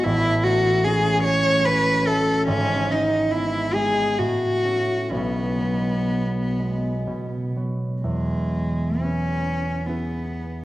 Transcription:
<<
  \new Staff \with { instrumentName = "Cello" } { \time 3/4 \key e \major \tempo 4 = 70 e'8 fis'8 gis'8 cis''8 b'8 a'8 | cis'8 dis'8 e'8 gis'8 fis'4 | b2~ b8 r8 | gis4 cis'4 b4 | }
  \new Staff \with { instrumentName = "Harp" } { \time 3/4 \key e \major <a,, a,>8 a8 cis'8 fis'8 cis'8 a8 | <gis,, gis,>8 gis8 b8 gis8 a,8 <a cis'>8 | <b,, b,>8 gis8 b8 gis8 b,8 <fis b>8 | e,4 <e' gis' b'>4 <e' gis' b'>4 | }
>>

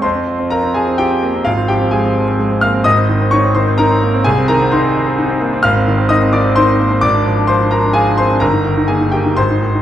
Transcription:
\new Staff \with { instrumentName = "Grand piano" } { \time 3/4 \key f \minor \tempo 4 = 129 << { <c'' c'''>4 <bes' bes''>8 <aes' aes''>8 <g' g''>4 | <f' f''>8 <g' g''>8 <aes' aes''>4 r8 <f'' f'''>8 | <ees'' ees'''>4 <des'' des'''>8 <c'' c'''>8 <bes' bes''>4 | <aes' aes''>8 <bes' bes''>8 <c'' c'''>4 r4 |
\key ees \major <f'' f'''>4 <ees'' ees'''>8 <d'' d'''>8 <c'' c'''>4 | <d'' d'''>4 <c'' c'''>8 <bes' bes''>8 <aes' aes''>8 <c'' c'''>8 | <bes' bes''>4 <aes' aes''>8 <g' g''>8 <c'' c'''>4 | } \\ { f,16 c'16 f16 c'16 f'16 c'16 f16 c'16 f'16 c'16 bes16 c'16 | aes,,16 c'16 f16 c'16 aes16 c'16 f16 c'16 aes16 c'16 bes16 c'16 | aes,,16 c'16 ees16 c'16 ees'16 c'16 ees16 c'16 ees'16 c'16 bes16 c'16 | c,16 c'16 ees16 c'16 ees'16 c'16 ees16 c'16 ees'16 c'16 bes16 c'16 |
aes,,16 c'16 ees16 c'16 ees'16 c'16 ees16 c'16 ees'16 c'16 bes16 c'16 | aes,,16 d'16 f16 d'16 f'16 d'16 f16 d'16 f'16 d'16 c'16 d'16 | g,,16 ees'16 ees16 ees'16 bes16 ees'16 ees16 ees'16 aes,,16 ees'16 ees16 ees'16 | } >> }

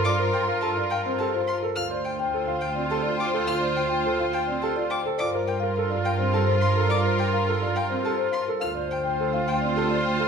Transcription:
<<
  \new Staff \with { instrumentName = "Violin" } { \time 3/4 \key g \minor \tempo 4 = 105 d'''16 r16 g''16 r16 a''16 r16 g''16 r16 a''16 r16 c'''16 r16 | f'''16 r16 g''16 r8. g''16 r16 a''16 r16 d'''16 r16 | f'''16 r16 g''16 r8. g''16 r16 a''16 r16 d'''16 r16 | d'''16 r16 g''16 r8. g''16 r16 a''16 r16 c'''16 r16 |
d'''16 r16 g''16 r8. g''16 r16 a''16 r16 c'''16 r16 | f'''16 r16 g''16 r8. g''16 r16 a''16 r8. | }
  \new Staff \with { instrumentName = "Marimba" } { \time 3/4 \key g \minor d''16 c''16 bes'16 f''16 bes'16 d''16 f''16 c''16 g'16 c''16 f''16 bes'16 | f''16 d''16 c''16 g''16 c''16 f''16 g''16 d''16 g'16 d''16 g''16 c''16 | f''16 d''16 c''16 g''16 c''16 f''16 g''16 d''16 g'16 d''16 g''16 c''16 | d''16 c''16 bes'16 f''16 bes'16 d''16 f''16 c''16 g'16 c''16 f''16 bes'16 |
d''16 c''16 bes'16 f''16 bes'16 d''16 f''16 c''16 g'16 c''16 f''16 bes'16 | f''16 d''16 c''16 g''16 c''16 f''16 g''16 d''16 g'16 d''16 g''16 c''16 | }
  \new Staff \with { instrumentName = "Grand piano" } { \time 3/4 \key g \minor f'16 bes'16 r16 bes'16 a'16 f'16 r16 c'16 a'16 f'16 r16 a'16 | f'16 c''16 r16 c''16 a'16 f'16 r16 c'16 a'16 f'16 r16 a'16 | f'16 c''16 r16 c''16 a'16 f'16 r16 c'16 a'16 f'16 r16 a'16 | f'16 bes'16 r16 bes'16 a'16 f'16 r16 c'16 a'16 r8 a'16 |
f'16 bes'16 r16 bes'16 a'16 f'16 r16 c'16 a'16 r8 a'16 | f'16 c''16 r16 c''16 a'16 f'16 r16 c'16 a'16 r8 a'16 | }
  \new Staff \with { instrumentName = "String section" } { \time 3/4 \key g \minor <f' bes'>2~ <f' bes'>8. r16 | <f' c''>2.~ | <f' c''>2~ <f' c''>8. r16 | <f' bes'>2.~ |
<f' bes'>2~ <f' bes'>8. r16 | <f' c''>2. | }
  \new Staff \with { instrumentName = "Oboe" } { \time 3/4 \key g \minor f'2~ f'8. r16 | f'2.~ | f'2~ f'8. r16 | f'2.~ |
f'2~ f'8. r16 | f'2. | }
  \new Staff \with { instrumentName = "Double bass section" } { \clef bass \time 3/4 \key g \minor g,2. | d,2.~ | d,2. | g,2.~ |
g,2. | d,2. | }
>>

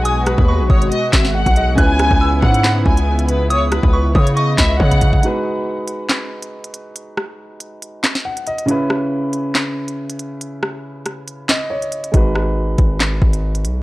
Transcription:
<<
  \new Staff \with { instrumentName = "Synth bell" } { \time 4/4 \key gis \minor \tempo 4 = 139 dis'''4 cis'''8 dis'''8 r2 | fis'''4 e'''4 b''2 | dis'''4 cis'''8 dis'''8 cis'''8 b''8 r4 | r1 |
r1 | r1 | r1 | r1 | }
  \new Staff \with { instrumentName = "Violin section" } { \time 4/4 \key gis \minor gis''8 b'4 cis''8 dis''8 e''8 fis''4 | gis''4. fis''4 gis''4 b'8 | cis''8 b'4 cis''8 dis''8 e''8 fis''4 | r1 |
r1 | r1 | r1 | r1 | }
  \new Staff \with { instrumentName = "Grand piano" } { \time 4/4 \key gis \minor << { r2. fis''8 dis''8 | r1 | r2 r8 dis''8 cis''4 | r1 |
r2. fis''8 dis''8 | r1 | r2 r8 dis''8 cis''4 | r1 | } \\ { <gis dis' fis' b'>1 | <cis cis' e' b'>1~ | <cis cis' e' b'>1 | <gis dis' fis' b'>1~ |
<gis dis' fis' b'>1 | <cis cis' e' b'>1~ | <cis cis' e' b'>1 | <gis dis' fis' b'>1 | } >> }
  \new Staff \with { instrumentName = "Analog synth pad" } { \time 4/4 \key gis \minor <b, gis fis'>1 | <cis b e'>1~ | <cis b e'>1 | r1 |
r1 | r1 | r1 | r1 | }
  \new Staff \with { instrumentName = "808-style bass" } { \clef bass \time 4/4 \key gis \minor b,,8. dis,8 ais,,16 gis,,8 r8 gis,,8. b,,8. | cis,8. cis,8. gis,4 cis,4.~ | cis,8. cis,8. cis4 cis,8 cis4 | r1 |
r1 | r1 | r1 | gis,,4. gis,,4 gis,,4 b,,8 | }
  \new DrumStaff \with { instrumentName = "Drums" } \drummode { \time 4/4 hh8 <hh ss>16 bd16 r8 bd16 hh16 hh8 <hc bd sn>16 sn16 r16 <hh bd>16 hh8 | <hh bd>8 <hh ss>16 bd16 r8 <bd ss>16 hh16 <hc hh sn>8 bd16 hh16 r16 hh16 hh8 | hh8 <hh ss>16 bd16 r8 bd16 hh16 hh8 <hc bd sn>8 bd16 <hh bd>16 <hh bd>16 bd16 | hh4 r8 hh8 <hc hh sn>8. hh16 r16 hh16 hh8 |
hh8 ss8 r8 hh8 hh8 <hc hh sn>16 sn16 r16 hh16 hh16 hh16 | hh8 ss8 r8 hh8 <hc hh sn>8. hh16 r16 hh16 hh8 | hh8 ss8 r8 <hh ss>8 hh8 <hc hh sn>8 r16 hh16 hh16 hh16 | <hh bd>8 ss8 r8 <hh bd>8 <hc hh sn>8 bd16 hh16 r16 hh16 hh8 | }
>>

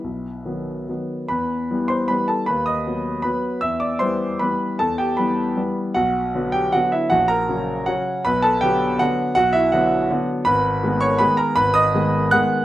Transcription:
<<
  \new Staff \with { instrumentName = "Grand piano" } { \time 3/4 \key b \phrygian \tempo 4 = 158 <e' b'>2 r4 | <b' b''>4. <c'' c'''>8 <b' b''>8 <a' a''>8 | <b' b''>8 <dis'' dis'''>4. <b' b''>4 | <e'' e'''>8 <d'' d'''>8 <c'' c'''>4 <b' b''>4 |
<a' a''>8 <g' g''>8 <b' b''>4. r8 | <fis' fis''>4. <g' g''>8 <fis' fis''>8 <e' e''>8 | <fis' fis''>8 <ais' ais''>4. <fis' fis''>4 | <b' b''>8 <a' a''>8 <g' g''>4 <fis' fis''>4 |
<fis' fis''>8 <e' e''>8 <fis' fis''>4. r8 | \key gis \minor <b' b''>4. <cis'' cis'''>8 <b' b''>8 <ais' ais''>8 | <b' b''>8 <dis'' dis'''>4. <fis'' fis'''>4 | }
  \new Staff \with { instrumentName = "Grand piano" } { \clef bass \time 3/4 \key b \phrygian b,,4 <dis fis b>4 <dis fis b>4 | e,4 <e g b>4 <e g b>4 | dis,4 <fis b>4 <fis b>4 | e,4 <e g b>4 <e g b>4 |
e,4 <e g b>4 <e g b>4 | b,,4 <d fis b>4 <d fis b>4 | ais,,4 <cis fis cis'>4 <cis fis cis'>4 | b,,4 <d fis b>4 <d fis b>4 |
b,,4 <d fis b>4 <d fis b>4 | \key gis \minor gis,,4 <dis gis b>4 <dis gis b>4 | gis,,4 <dis gis b>4 <dis gis b>4 | }
>>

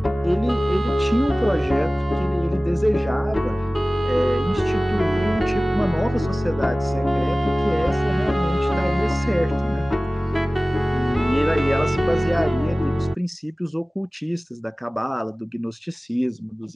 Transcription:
<<
  \new Staff \with { instrumentName = "Alto saxophone" } { \time 4/4 \key fis \minor \tempo 4 = 73 r8 gis'4 fis'8 eis'4 r4 | r8 gis'4 fis'8 e'8 fis'4 r8 | r8 eis'4 fis'8 gis'8 eis'4 r8 | r8 e'16 fis'8. a'8 a'8 fis'4 r8 | }
  \new Staff \with { instrumentName = "Felt piano" } { \time 4/4 \key fis \minor <gis cis' eis'>8 <gis cis' gis'>8 <gis cis' eis'>8 <gis cis' eis''>8 <gis cis' eis'>8 <gis cis' gis'>8 <gis cis' gis'>8 <gis cis' gis'>8 | <a e' fis'>8 <a e' fis'>8 <a e' fis'>8 <a e' gis'>8 <a e' fis'>8 <a e' a'>8 <a e' gis'>8 <a e' fis'>8 | <gis cis' eis'>8 <gis cis' eis'>8 <gis cis' gis'>8 <gis cis' eis''>8 <gis cis' gis'>8 <gis cis' eis'>8 <gis cis' eis'>8 <gis cis' eis'>8 | <a e' fis'>8 <a e' gis'>8 <a e' gis'>8 <a e' fis'>8 <a e' a'>8 <a e' fis'>8 <a e' fis'>8 <a e' fis'>8 | }
  \new Staff \with { instrumentName = "Felt piano" } { \clef bass \time 4/4 \key fis \minor cis4. r2 r8 | r1 | cis4. r2 r8 | r1 | }
  \new Staff \with { instrumentName = "Analog synth pad" } { \time 4/4 \key fis \minor << { r1 | <fis a e' fis'>1 | <gis gis' eis''>1 | <fis a e' fis'>1 | } \\ { r1 | cis1~ | cis1 | cis1 | } >> }
  \new Staff \with { instrumentName = "Fingered electric bass" } { \clef bass \time 4/4 \key fis \minor cis,4. cis,8 cis,2 | fis,,4. fis,,4 fis,,4. | cis,4. cis,8 cis,2 | fis,,4. fis,,4 fis,,4. | }
>>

